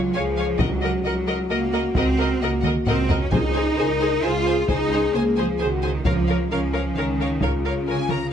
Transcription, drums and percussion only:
0, 0, Header, 1, 2, 480
1, 0, Start_track
1, 0, Tempo, 454545
1, 633, Time_signature, 3, 2, 24, 8
1, 8793, End_track
2, 0, Start_track
2, 0, Title_t, "Taiko and cinematic ensemble drums"
2, 622, Note_on_c, 9, 41, 76
2, 727, Note_off_c, 9, 41, 0
2, 2060, Note_on_c, 9, 41, 80
2, 2165, Note_off_c, 9, 41, 0
2, 2780, Note_on_c, 9, 47, 62
2, 2885, Note_off_c, 9, 47, 0
2, 3026, Note_on_c, 9, 45, 62
2, 3132, Note_off_c, 9, 45, 0
2, 3265, Note_on_c, 9, 43, 70
2, 3370, Note_off_c, 9, 43, 0
2, 3510, Note_on_c, 9, 41, 80
2, 3615, Note_off_c, 9, 41, 0
2, 4948, Note_on_c, 9, 41, 71
2, 5054, Note_off_c, 9, 41, 0
2, 6387, Note_on_c, 9, 41, 75
2, 6493, Note_off_c, 9, 41, 0
2, 7822, Note_on_c, 9, 41, 74
2, 7927, Note_off_c, 9, 41, 0
2, 8543, Note_on_c, 9, 47, 61
2, 8649, Note_off_c, 9, 47, 0
2, 8793, End_track
0, 0, End_of_file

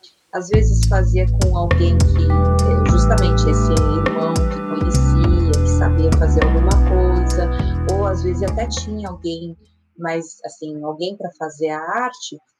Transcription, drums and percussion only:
0, 0, Header, 1, 2, 480
1, 0, Start_track
1, 0, Tempo, 588235
1, 437, Time_signature, 4, 2, 24, 8
1, 9555, End_track
2, 0, Start_track
2, 0, Title_t, "Drums"
2, 437, Note_on_c, 9, 36, 97
2, 519, Note_off_c, 9, 36, 0
2, 675, Note_on_c, 9, 42, 48
2, 757, Note_off_c, 9, 42, 0
2, 1155, Note_on_c, 9, 42, 47
2, 1157, Note_on_c, 9, 36, 97
2, 1236, Note_off_c, 9, 42, 0
2, 1238, Note_off_c, 9, 36, 0
2, 1395, Note_on_c, 9, 37, 83
2, 1476, Note_off_c, 9, 37, 0
2, 1633, Note_on_c, 9, 42, 52
2, 1637, Note_on_c, 9, 36, 95
2, 1715, Note_off_c, 9, 42, 0
2, 1718, Note_off_c, 9, 36, 0
2, 2112, Note_on_c, 9, 42, 49
2, 2194, Note_off_c, 9, 42, 0
2, 2356, Note_on_c, 9, 36, 110
2, 2437, Note_off_c, 9, 36, 0
2, 2593, Note_on_c, 9, 42, 49
2, 2675, Note_off_c, 9, 42, 0
2, 3074, Note_on_c, 9, 42, 49
2, 3075, Note_on_c, 9, 36, 101
2, 3156, Note_off_c, 9, 42, 0
2, 3157, Note_off_c, 9, 36, 0
2, 3314, Note_on_c, 9, 37, 86
2, 3396, Note_off_c, 9, 37, 0
2, 3556, Note_on_c, 9, 36, 97
2, 3556, Note_on_c, 9, 42, 52
2, 3637, Note_off_c, 9, 36, 0
2, 3637, Note_off_c, 9, 42, 0
2, 3925, Note_on_c, 9, 36, 60
2, 4007, Note_off_c, 9, 36, 0
2, 4036, Note_on_c, 9, 42, 49
2, 4118, Note_off_c, 9, 42, 0
2, 4276, Note_on_c, 9, 36, 113
2, 4358, Note_off_c, 9, 36, 0
2, 4517, Note_on_c, 9, 42, 50
2, 4598, Note_off_c, 9, 42, 0
2, 4996, Note_on_c, 9, 36, 102
2, 4997, Note_on_c, 9, 42, 47
2, 5078, Note_off_c, 9, 36, 0
2, 5079, Note_off_c, 9, 42, 0
2, 5236, Note_on_c, 9, 37, 88
2, 5317, Note_off_c, 9, 37, 0
2, 5476, Note_on_c, 9, 36, 105
2, 5477, Note_on_c, 9, 42, 53
2, 5558, Note_off_c, 9, 36, 0
2, 5559, Note_off_c, 9, 42, 0
2, 5958, Note_on_c, 9, 42, 48
2, 6040, Note_off_c, 9, 42, 0
2, 6197, Note_on_c, 9, 36, 109
2, 6278, Note_off_c, 9, 36, 0
2, 6437, Note_on_c, 9, 42, 48
2, 6519, Note_off_c, 9, 42, 0
2, 6917, Note_on_c, 9, 36, 106
2, 6917, Note_on_c, 9, 42, 47
2, 6998, Note_off_c, 9, 42, 0
2, 6999, Note_off_c, 9, 36, 0
2, 7157, Note_on_c, 9, 37, 92
2, 7238, Note_off_c, 9, 37, 0
2, 7395, Note_on_c, 9, 42, 47
2, 7397, Note_on_c, 9, 36, 104
2, 7477, Note_off_c, 9, 42, 0
2, 7479, Note_off_c, 9, 36, 0
2, 7766, Note_on_c, 9, 36, 61
2, 7847, Note_off_c, 9, 36, 0
2, 7876, Note_on_c, 9, 42, 48
2, 7958, Note_off_c, 9, 42, 0
2, 9555, End_track
0, 0, End_of_file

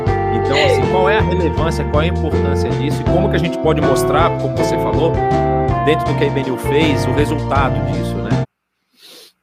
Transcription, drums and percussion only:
0, 0, Header, 1, 2, 480
1, 0, Start_track
1, 0, Tempo, 749251
1, 42, Time_signature, 4, 2, 24, 8
1, 5417, End_track
2, 0, Start_track
2, 0, Title_t, "Drums"
2, 42, Note_on_c, 9, 36, 100
2, 45, Note_on_c, 9, 42, 89
2, 106, Note_off_c, 9, 36, 0
2, 109, Note_off_c, 9, 42, 0
2, 288, Note_on_c, 9, 42, 78
2, 352, Note_off_c, 9, 42, 0
2, 531, Note_on_c, 9, 42, 77
2, 532, Note_on_c, 9, 38, 111
2, 595, Note_off_c, 9, 42, 0
2, 596, Note_off_c, 9, 38, 0
2, 764, Note_on_c, 9, 36, 92
2, 772, Note_on_c, 9, 42, 74
2, 828, Note_off_c, 9, 36, 0
2, 836, Note_off_c, 9, 42, 0
2, 897, Note_on_c, 9, 42, 60
2, 961, Note_off_c, 9, 42, 0
2, 1007, Note_on_c, 9, 42, 84
2, 1010, Note_on_c, 9, 36, 101
2, 1071, Note_off_c, 9, 42, 0
2, 1074, Note_off_c, 9, 36, 0
2, 1242, Note_on_c, 9, 36, 102
2, 1251, Note_on_c, 9, 42, 81
2, 1306, Note_off_c, 9, 36, 0
2, 1315, Note_off_c, 9, 42, 0
2, 1380, Note_on_c, 9, 42, 51
2, 1444, Note_off_c, 9, 42, 0
2, 1493, Note_on_c, 9, 38, 51
2, 1558, Note_off_c, 9, 38, 0
2, 1731, Note_on_c, 9, 38, 88
2, 1796, Note_off_c, 9, 38, 0
2, 1864, Note_on_c, 9, 38, 92
2, 1928, Note_off_c, 9, 38, 0
2, 1963, Note_on_c, 9, 36, 111
2, 1967, Note_on_c, 9, 42, 87
2, 2027, Note_off_c, 9, 36, 0
2, 2031, Note_off_c, 9, 42, 0
2, 2206, Note_on_c, 9, 42, 76
2, 2270, Note_off_c, 9, 42, 0
2, 2449, Note_on_c, 9, 42, 72
2, 2450, Note_on_c, 9, 38, 116
2, 2513, Note_off_c, 9, 42, 0
2, 2514, Note_off_c, 9, 38, 0
2, 2684, Note_on_c, 9, 36, 90
2, 2691, Note_on_c, 9, 42, 74
2, 2748, Note_off_c, 9, 36, 0
2, 2755, Note_off_c, 9, 42, 0
2, 2814, Note_on_c, 9, 42, 64
2, 2878, Note_off_c, 9, 42, 0
2, 2926, Note_on_c, 9, 42, 87
2, 2990, Note_off_c, 9, 42, 0
2, 3161, Note_on_c, 9, 36, 95
2, 3168, Note_on_c, 9, 42, 78
2, 3225, Note_off_c, 9, 36, 0
2, 3232, Note_off_c, 9, 42, 0
2, 3294, Note_on_c, 9, 36, 87
2, 3296, Note_on_c, 9, 42, 54
2, 3358, Note_off_c, 9, 36, 0
2, 3360, Note_off_c, 9, 42, 0
2, 3402, Note_on_c, 9, 42, 85
2, 3405, Note_on_c, 9, 38, 109
2, 3466, Note_off_c, 9, 42, 0
2, 3469, Note_off_c, 9, 38, 0
2, 3640, Note_on_c, 9, 42, 77
2, 3643, Note_on_c, 9, 36, 112
2, 3705, Note_off_c, 9, 42, 0
2, 3707, Note_off_c, 9, 36, 0
2, 3881, Note_on_c, 9, 42, 88
2, 3945, Note_off_c, 9, 42, 0
2, 4016, Note_on_c, 9, 38, 34
2, 4080, Note_off_c, 9, 38, 0
2, 4121, Note_on_c, 9, 42, 73
2, 4185, Note_off_c, 9, 42, 0
2, 4364, Note_on_c, 9, 42, 73
2, 4366, Note_on_c, 9, 38, 112
2, 4428, Note_off_c, 9, 42, 0
2, 4430, Note_off_c, 9, 38, 0
2, 4601, Note_on_c, 9, 36, 85
2, 4605, Note_on_c, 9, 42, 74
2, 4665, Note_off_c, 9, 36, 0
2, 4669, Note_off_c, 9, 42, 0
2, 4730, Note_on_c, 9, 42, 61
2, 4794, Note_off_c, 9, 42, 0
2, 4839, Note_on_c, 9, 42, 92
2, 4845, Note_on_c, 9, 36, 105
2, 4903, Note_off_c, 9, 42, 0
2, 4909, Note_off_c, 9, 36, 0
2, 5080, Note_on_c, 9, 42, 82
2, 5145, Note_off_c, 9, 42, 0
2, 5321, Note_on_c, 9, 42, 79
2, 5325, Note_on_c, 9, 38, 100
2, 5385, Note_off_c, 9, 42, 0
2, 5389, Note_off_c, 9, 38, 0
2, 5417, End_track
0, 0, End_of_file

